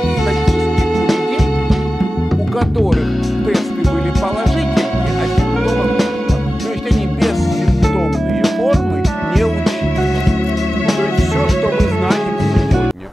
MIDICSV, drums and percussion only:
0, 0, Header, 1, 2, 480
1, 0, Start_track
1, 0, Key_signature, 2, "minor"
1, 0, Tempo, 611621
1, 378, Time_signature, 4, 2, 24, 8
1, 10132, End_track
2, 0, Start_track
2, 0, Title_t, "Drums"
2, 25, Note_on_c, 9, 63, 57
2, 103, Note_off_c, 9, 63, 0
2, 131, Note_on_c, 9, 62, 31
2, 131, Note_on_c, 9, 64, 76
2, 133, Note_on_c, 9, 46, 74
2, 209, Note_off_c, 9, 62, 0
2, 209, Note_off_c, 9, 64, 0
2, 211, Note_off_c, 9, 46, 0
2, 264, Note_on_c, 9, 42, 49
2, 270, Note_on_c, 9, 38, 34
2, 343, Note_off_c, 9, 42, 0
2, 349, Note_off_c, 9, 38, 0
2, 372, Note_on_c, 9, 42, 88
2, 374, Note_on_c, 9, 36, 116
2, 450, Note_off_c, 9, 42, 0
2, 453, Note_off_c, 9, 36, 0
2, 610, Note_on_c, 9, 42, 62
2, 614, Note_on_c, 9, 36, 88
2, 688, Note_off_c, 9, 42, 0
2, 692, Note_off_c, 9, 36, 0
2, 742, Note_on_c, 9, 63, 75
2, 745, Note_on_c, 9, 42, 49
2, 821, Note_off_c, 9, 63, 0
2, 824, Note_off_c, 9, 42, 0
2, 852, Note_on_c, 9, 62, 33
2, 854, Note_on_c, 9, 38, 113
2, 855, Note_on_c, 9, 42, 91
2, 930, Note_off_c, 9, 62, 0
2, 932, Note_off_c, 9, 38, 0
2, 933, Note_off_c, 9, 42, 0
2, 1087, Note_on_c, 9, 42, 72
2, 1094, Note_on_c, 9, 36, 88
2, 1096, Note_on_c, 9, 64, 80
2, 1165, Note_off_c, 9, 42, 0
2, 1172, Note_off_c, 9, 36, 0
2, 1174, Note_off_c, 9, 64, 0
2, 1222, Note_on_c, 9, 64, 59
2, 1300, Note_off_c, 9, 64, 0
2, 1331, Note_on_c, 9, 63, 71
2, 1335, Note_on_c, 9, 36, 88
2, 1338, Note_on_c, 9, 38, 53
2, 1409, Note_off_c, 9, 63, 0
2, 1413, Note_off_c, 9, 36, 0
2, 1416, Note_off_c, 9, 38, 0
2, 1572, Note_on_c, 9, 48, 64
2, 1573, Note_on_c, 9, 62, 31
2, 1573, Note_on_c, 9, 63, 66
2, 1650, Note_off_c, 9, 48, 0
2, 1652, Note_off_c, 9, 62, 0
2, 1652, Note_off_c, 9, 63, 0
2, 1814, Note_on_c, 9, 47, 79
2, 1892, Note_off_c, 9, 47, 0
2, 1942, Note_on_c, 9, 45, 69
2, 1942, Note_on_c, 9, 63, 60
2, 2020, Note_off_c, 9, 45, 0
2, 2020, Note_off_c, 9, 63, 0
2, 2048, Note_on_c, 9, 64, 74
2, 2051, Note_on_c, 9, 43, 108
2, 2126, Note_off_c, 9, 64, 0
2, 2130, Note_off_c, 9, 43, 0
2, 2182, Note_on_c, 9, 43, 82
2, 2261, Note_off_c, 9, 43, 0
2, 2292, Note_on_c, 9, 49, 81
2, 2296, Note_on_c, 9, 36, 98
2, 2371, Note_off_c, 9, 49, 0
2, 2374, Note_off_c, 9, 36, 0
2, 2530, Note_on_c, 9, 62, 32
2, 2536, Note_on_c, 9, 42, 68
2, 2608, Note_off_c, 9, 62, 0
2, 2614, Note_off_c, 9, 42, 0
2, 2661, Note_on_c, 9, 63, 74
2, 2740, Note_off_c, 9, 63, 0
2, 2781, Note_on_c, 9, 38, 106
2, 2781, Note_on_c, 9, 42, 87
2, 2859, Note_off_c, 9, 38, 0
2, 2860, Note_off_c, 9, 42, 0
2, 2904, Note_on_c, 9, 63, 45
2, 2983, Note_off_c, 9, 63, 0
2, 3014, Note_on_c, 9, 42, 63
2, 3018, Note_on_c, 9, 36, 81
2, 3018, Note_on_c, 9, 64, 68
2, 3092, Note_off_c, 9, 42, 0
2, 3096, Note_off_c, 9, 36, 0
2, 3096, Note_off_c, 9, 64, 0
2, 3149, Note_on_c, 9, 64, 56
2, 3227, Note_off_c, 9, 64, 0
2, 3257, Note_on_c, 9, 42, 90
2, 3259, Note_on_c, 9, 62, 27
2, 3259, Note_on_c, 9, 63, 63
2, 3260, Note_on_c, 9, 36, 81
2, 3336, Note_off_c, 9, 42, 0
2, 3337, Note_off_c, 9, 62, 0
2, 3337, Note_off_c, 9, 63, 0
2, 3339, Note_off_c, 9, 36, 0
2, 3497, Note_on_c, 9, 62, 26
2, 3497, Note_on_c, 9, 63, 54
2, 3501, Note_on_c, 9, 36, 80
2, 3502, Note_on_c, 9, 42, 53
2, 3576, Note_off_c, 9, 62, 0
2, 3576, Note_off_c, 9, 63, 0
2, 3580, Note_off_c, 9, 36, 0
2, 3581, Note_off_c, 9, 42, 0
2, 3741, Note_on_c, 9, 38, 118
2, 3741, Note_on_c, 9, 42, 82
2, 3819, Note_off_c, 9, 38, 0
2, 3820, Note_off_c, 9, 42, 0
2, 3870, Note_on_c, 9, 63, 51
2, 3948, Note_off_c, 9, 63, 0
2, 3974, Note_on_c, 9, 64, 71
2, 3975, Note_on_c, 9, 46, 75
2, 4053, Note_off_c, 9, 46, 0
2, 4053, Note_off_c, 9, 64, 0
2, 4111, Note_on_c, 9, 38, 32
2, 4190, Note_off_c, 9, 38, 0
2, 4217, Note_on_c, 9, 62, 31
2, 4220, Note_on_c, 9, 36, 112
2, 4221, Note_on_c, 9, 42, 78
2, 4295, Note_off_c, 9, 62, 0
2, 4299, Note_off_c, 9, 36, 0
2, 4299, Note_off_c, 9, 42, 0
2, 4456, Note_on_c, 9, 42, 66
2, 4460, Note_on_c, 9, 62, 32
2, 4535, Note_off_c, 9, 42, 0
2, 4539, Note_off_c, 9, 62, 0
2, 4586, Note_on_c, 9, 63, 77
2, 4664, Note_off_c, 9, 63, 0
2, 4696, Note_on_c, 9, 62, 30
2, 4703, Note_on_c, 9, 38, 108
2, 4703, Note_on_c, 9, 42, 90
2, 4774, Note_off_c, 9, 62, 0
2, 4781, Note_off_c, 9, 38, 0
2, 4782, Note_off_c, 9, 42, 0
2, 4828, Note_on_c, 9, 63, 46
2, 4906, Note_off_c, 9, 63, 0
2, 4933, Note_on_c, 9, 42, 68
2, 4940, Note_on_c, 9, 36, 84
2, 4943, Note_on_c, 9, 62, 33
2, 4943, Note_on_c, 9, 64, 72
2, 5011, Note_off_c, 9, 42, 0
2, 5018, Note_off_c, 9, 36, 0
2, 5022, Note_off_c, 9, 62, 0
2, 5022, Note_off_c, 9, 64, 0
2, 5073, Note_on_c, 9, 64, 68
2, 5152, Note_off_c, 9, 64, 0
2, 5177, Note_on_c, 9, 42, 79
2, 5180, Note_on_c, 9, 62, 27
2, 5180, Note_on_c, 9, 63, 67
2, 5255, Note_off_c, 9, 42, 0
2, 5258, Note_off_c, 9, 62, 0
2, 5258, Note_off_c, 9, 63, 0
2, 5422, Note_on_c, 9, 36, 81
2, 5423, Note_on_c, 9, 63, 64
2, 5424, Note_on_c, 9, 42, 60
2, 5430, Note_on_c, 9, 38, 26
2, 5501, Note_off_c, 9, 36, 0
2, 5501, Note_off_c, 9, 63, 0
2, 5502, Note_off_c, 9, 42, 0
2, 5508, Note_off_c, 9, 38, 0
2, 5663, Note_on_c, 9, 38, 107
2, 5663, Note_on_c, 9, 42, 79
2, 5669, Note_on_c, 9, 62, 32
2, 5741, Note_off_c, 9, 38, 0
2, 5742, Note_off_c, 9, 42, 0
2, 5747, Note_off_c, 9, 62, 0
2, 5791, Note_on_c, 9, 63, 56
2, 5870, Note_off_c, 9, 63, 0
2, 5897, Note_on_c, 9, 46, 76
2, 5899, Note_on_c, 9, 62, 33
2, 5899, Note_on_c, 9, 64, 77
2, 5976, Note_off_c, 9, 46, 0
2, 5977, Note_off_c, 9, 62, 0
2, 5977, Note_off_c, 9, 64, 0
2, 6026, Note_on_c, 9, 36, 86
2, 6105, Note_off_c, 9, 36, 0
2, 6139, Note_on_c, 9, 62, 28
2, 6141, Note_on_c, 9, 36, 114
2, 6143, Note_on_c, 9, 42, 86
2, 6217, Note_off_c, 9, 62, 0
2, 6220, Note_off_c, 9, 36, 0
2, 6221, Note_off_c, 9, 42, 0
2, 6377, Note_on_c, 9, 42, 65
2, 6382, Note_on_c, 9, 62, 30
2, 6456, Note_off_c, 9, 42, 0
2, 6461, Note_off_c, 9, 62, 0
2, 6510, Note_on_c, 9, 63, 82
2, 6588, Note_off_c, 9, 63, 0
2, 6620, Note_on_c, 9, 62, 30
2, 6622, Note_on_c, 9, 38, 116
2, 6623, Note_on_c, 9, 42, 104
2, 6699, Note_off_c, 9, 62, 0
2, 6701, Note_off_c, 9, 38, 0
2, 6701, Note_off_c, 9, 42, 0
2, 6749, Note_on_c, 9, 63, 45
2, 6827, Note_off_c, 9, 63, 0
2, 6849, Note_on_c, 9, 42, 73
2, 6859, Note_on_c, 9, 36, 87
2, 6863, Note_on_c, 9, 62, 33
2, 6863, Note_on_c, 9, 64, 80
2, 6928, Note_off_c, 9, 42, 0
2, 6937, Note_off_c, 9, 36, 0
2, 6941, Note_off_c, 9, 62, 0
2, 6941, Note_off_c, 9, 64, 0
2, 6987, Note_on_c, 9, 64, 65
2, 7065, Note_off_c, 9, 64, 0
2, 7096, Note_on_c, 9, 63, 62
2, 7098, Note_on_c, 9, 42, 88
2, 7101, Note_on_c, 9, 36, 90
2, 7175, Note_off_c, 9, 63, 0
2, 7177, Note_off_c, 9, 42, 0
2, 7180, Note_off_c, 9, 36, 0
2, 7337, Note_on_c, 9, 62, 27
2, 7337, Note_on_c, 9, 63, 60
2, 7342, Note_on_c, 9, 36, 84
2, 7344, Note_on_c, 9, 42, 61
2, 7416, Note_off_c, 9, 62, 0
2, 7416, Note_off_c, 9, 63, 0
2, 7420, Note_off_c, 9, 36, 0
2, 7423, Note_off_c, 9, 42, 0
2, 7581, Note_on_c, 9, 62, 30
2, 7583, Note_on_c, 9, 38, 126
2, 7583, Note_on_c, 9, 42, 87
2, 7660, Note_off_c, 9, 62, 0
2, 7661, Note_off_c, 9, 38, 0
2, 7662, Note_off_c, 9, 42, 0
2, 7705, Note_on_c, 9, 63, 60
2, 7784, Note_off_c, 9, 63, 0
2, 7814, Note_on_c, 9, 62, 35
2, 7814, Note_on_c, 9, 64, 65
2, 7816, Note_on_c, 9, 46, 73
2, 7892, Note_off_c, 9, 62, 0
2, 7892, Note_off_c, 9, 64, 0
2, 7894, Note_off_c, 9, 46, 0
2, 7953, Note_on_c, 9, 38, 31
2, 8032, Note_off_c, 9, 38, 0
2, 8050, Note_on_c, 9, 62, 31
2, 8059, Note_on_c, 9, 36, 100
2, 8059, Note_on_c, 9, 42, 81
2, 8128, Note_off_c, 9, 62, 0
2, 8138, Note_off_c, 9, 36, 0
2, 8138, Note_off_c, 9, 42, 0
2, 8295, Note_on_c, 9, 42, 68
2, 8374, Note_off_c, 9, 42, 0
2, 8424, Note_on_c, 9, 63, 73
2, 8502, Note_off_c, 9, 63, 0
2, 8541, Note_on_c, 9, 38, 98
2, 8542, Note_on_c, 9, 42, 100
2, 8620, Note_off_c, 9, 38, 0
2, 8621, Note_off_c, 9, 42, 0
2, 8665, Note_on_c, 9, 63, 42
2, 8744, Note_off_c, 9, 63, 0
2, 8770, Note_on_c, 9, 42, 76
2, 8778, Note_on_c, 9, 36, 83
2, 8779, Note_on_c, 9, 62, 34
2, 8779, Note_on_c, 9, 64, 75
2, 8848, Note_off_c, 9, 42, 0
2, 8856, Note_off_c, 9, 36, 0
2, 8858, Note_off_c, 9, 62, 0
2, 8858, Note_off_c, 9, 64, 0
2, 8908, Note_on_c, 9, 64, 58
2, 8986, Note_off_c, 9, 64, 0
2, 9016, Note_on_c, 9, 42, 91
2, 9017, Note_on_c, 9, 62, 30
2, 9017, Note_on_c, 9, 63, 59
2, 9019, Note_on_c, 9, 36, 89
2, 9095, Note_off_c, 9, 42, 0
2, 9096, Note_off_c, 9, 62, 0
2, 9096, Note_off_c, 9, 63, 0
2, 9097, Note_off_c, 9, 36, 0
2, 9255, Note_on_c, 9, 62, 29
2, 9255, Note_on_c, 9, 63, 65
2, 9259, Note_on_c, 9, 36, 81
2, 9260, Note_on_c, 9, 42, 58
2, 9334, Note_off_c, 9, 62, 0
2, 9334, Note_off_c, 9, 63, 0
2, 9337, Note_off_c, 9, 36, 0
2, 9338, Note_off_c, 9, 42, 0
2, 9498, Note_on_c, 9, 62, 33
2, 9499, Note_on_c, 9, 38, 112
2, 9499, Note_on_c, 9, 42, 84
2, 9576, Note_off_c, 9, 62, 0
2, 9577, Note_off_c, 9, 38, 0
2, 9578, Note_off_c, 9, 42, 0
2, 9624, Note_on_c, 9, 63, 59
2, 9702, Note_off_c, 9, 63, 0
2, 9730, Note_on_c, 9, 64, 75
2, 9732, Note_on_c, 9, 46, 73
2, 9808, Note_off_c, 9, 64, 0
2, 9811, Note_off_c, 9, 46, 0
2, 9861, Note_on_c, 9, 36, 90
2, 9867, Note_on_c, 9, 38, 32
2, 9939, Note_off_c, 9, 36, 0
2, 9945, Note_off_c, 9, 38, 0
2, 9970, Note_on_c, 9, 62, 29
2, 9975, Note_on_c, 9, 42, 78
2, 9976, Note_on_c, 9, 36, 107
2, 10048, Note_off_c, 9, 62, 0
2, 10053, Note_off_c, 9, 42, 0
2, 10054, Note_off_c, 9, 36, 0
2, 10132, End_track
0, 0, End_of_file